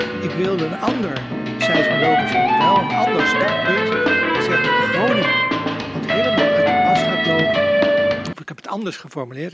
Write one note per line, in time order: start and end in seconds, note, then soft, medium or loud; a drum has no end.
0.00 0.75 B2 medium
0.00 0.75 E3 medium
0.00 0.76 A3 medium
0.00 0.75 D4 medium
0.00 0.76 F#4 medium
0.00 kick medium
0.00 hi-hat pedal medium
0.00 ride medium
0.15 0.27 G2 medium
0.30 0.57 D5 medium
0.30 hi-hat pedal medium
0.30 ride soft
0.44 0.69 B1 medium
0.44 kick medium
0.44 high conga medium
0.58 0.73 F#5 medium
0.58 hi-hat pedal medium
0.58 ride medium
0.74 1.14 G5 medium
0.87 1.12 B1 medium
0.87 kick medium
0.87 snare medium
0.87 hi-hat pedal medium
0.87 ride medium
0.87 low conga medium
1.03 ride medium
1.16 1.29 B1 loud
1.16 kick loud
1.16 hi-hat pedal medium
1.16 ride medium
1.30 1.69 C3 medium
1.30 1.70 F#3 medium
1.30 1.70 A3 medium
1.30 1.70 B3 medium
1.30 1.70 D#4 medium
1.30 high conga medium
1.45 1.70 B1 medium
1.45 hi-hat pedal medium
1.45 ride medium
1.61 1.75 E5 medium
1.61 ride medium
1.73 2.00 C3 medium
1.73 2.00 F#3 medium
1.73 2.00 A3 medium
1.73 2.00 B3 medium
1.73 2.01 F#4 medium
1.73 1.90 D#5 medium
1.73 snare medium
1.73 hi-hat pedal medium
1.73 ride medium
1.90 2.20 B1 medium
1.90 2.04 E5 medium
2.02 2.28 C3 medium
2.02 2.29 F#3 medium
2.02 2.29 A3 medium
2.02 2.29 B3 medium
2.02 2.29 D#4 medium
2.02 2.18 F#5 medium
2.02 hi-hat pedal medium
2.02 ride medium
2.02 low conga medium
2.19 2.43 A2 medium
2.19 2.34 G5 medium
2.31 2.58 C3 medium
2.31 2.58 F#3 medium
2.31 2.58 A3 medium
2.31 2.58 B3 medium
2.31 2.59 F#4 medium
2.31 2.48 F#5 medium
2.31 kick medium
2.31 hi-hat pedal medium
2.31 ride medium
2.47 2.62 A5 medium
2.47 snare soft
2.60 2.86 B1 medium
2.60 3.47 C3 medium
2.60 3.48 F#3 medium
2.60 3.48 A3 medium
2.60 3.48 B3 medium
2.60 3.48 D#4 medium
2.60 2.76 B5 loud
2.60 hi-hat pedal medium
2.60 ride soft
2.76 2.91 G5 medium
2.76 kick medium
2.76 high conga medium
2.90 3.03 B2 medium
2.90 3.05 F#5 medium
2.90 hi-hat pedal medium
2.90 ride medium
3.07 3.20 A4 medium
3.19 3.34 C5 medium
3.19 muted fingered electric bass stroke soft
3.19 kick medium
3.19 snare loud
3.19 hi-hat pedal medium
3.19 ride medium
3.34 3.46 B1 medium
3.34 3.49 D#5 medium
3.34 ride medium
3.48 3.65 A1 medium
3.48 3.63 E5 medium
3.48 kick medium
3.48 hi-hat pedal medium
3.48 ride medium
3.63 4.00 A2 medium
3.63 3.77 C5 medium
3.63 high conga medium
3.77 3.94 A4 medium
3.77 hi-hat pedal medium
3.77 ride medium
3.91 4.30 B2 medium
3.91 4.30 E3 medium
3.91 4.31 A3 medium
3.91 4.30 D4 medium
3.91 4.31 F#4 medium
3.91 4.07 B4 medium
3.91 kick medium
3.91 ride medium
4.06 4.19 F#2 medium
4.06 4.22 C5 medium
4.06 snare loud
4.06 hi-hat pedal medium
4.06 ride medium
4.23 4.36 E4 medium
4.34 4.60 C2 medium
4.34 5.38 B2 medium
4.34 5.38 E3 medium
4.34 5.39 A3 medium
4.34 5.39 D4 medium
4.34 5.39 F#4 medium
4.34 4.50 A4 medium
4.34 kick medium
4.34 hi-hat pedal medium
4.34 ride medium
4.50 4.65 C5 medium
4.50 snare soft
4.64 4.80 B4 medium
4.64 kick medium
4.64 hi-hat pedal medium
4.64 ride medium
4.64 high conga medium
4.79 4.91 A2 medium
4.79 4.95 C5 medium
4.79 high conga medium
4.93 5.19 C2 medium
4.93 5.10 C#5 medium
4.93 hi-hat pedal medium
4.93 ride medium
5.08 5.24 D5 medium
5.08 kick medium
5.08 high conga medium
5.08 low conga medium
5.21 5.48 B1 medium
5.21 5.41 C5 medium
5.21 snare medium
5.21 hi-hat pedal medium
5.51 5.77 A1 medium
5.51 snare medium
5.51 hi-hat pedal medium
5.51 low conga medium
5.66 snare medium
5.80 5.93 G1 loud
5.80 kick loud
5.80 hi-hat pedal medium
5.80 ride medium
5.95 6.33 B2 medium
5.95 6.33 E3 medium
5.95 6.34 A3 medium
5.95 6.34 D4 medium
5.95 6.34 G4 medium
5.95 high conga medium
6.08 6.33 G1 medium
6.08 6.38 E5 medium
6.08 hi-hat pedal medium
6.08 ride medium
6.24 ride medium
6.37 6.64 B2 medium
6.37 6.63 E3 medium
6.37 6.64 A3 medium
6.37 6.64 D4 medium
6.37 6.64 A4 medium
6.37 6.67 D5 medium
6.37 snare loud
6.37 hi-hat pedal medium
6.37 ride medium
6.52 6.83 G1 medium
6.66 6.93 B2 medium
6.66 6.93 E3 medium
6.66 6.93 A3 medium
6.66 6.93 D4 medium
6.66 6.94 G4 medium
6.66 6.95 F#5 loud
6.66 hi-hat pedal medium
6.66 ride medium
6.66 low conga medium
6.82 7.06 E2 medium
6.95 7.22 B2 medium
6.95 7.22 E3 medium
6.95 7.22 A3 medium
6.95 7.22 D4 medium
6.95 7.23 E4 medium
6.95 7.50 E5 medium
6.95 kick medium
6.95 hi-hat pedal medium
6.95 ride medium
7.24 7.49 G1 medium
7.24 8.29 B2 medium
7.24 8.29 E3 medium
7.24 8.29 A3 medium
7.24 8.29 D4 medium
7.24 8.29 G4 medium
7.24 hi-hat pedal medium
7.24 ride soft
7.39 kick medium
7.39 high conga medium
7.54 7.67 G2 medium
7.54 8.09 D5 medium
7.54 hi-hat pedal medium
7.54 ride medium
7.82 muted fingered electric bass stroke soft
7.82 kick medium
7.82 snare loud
7.82 hi-hat pedal medium
7.82 ride medium
7.82 low conga medium
7.97 8.28 G1 medium
7.97 snare soft
7.97 ride medium
8.11 kick loud
8.11 hi-hat pedal medium
8.11 ride medium
8.26 8.33 G2 medium
8.26 high conga medium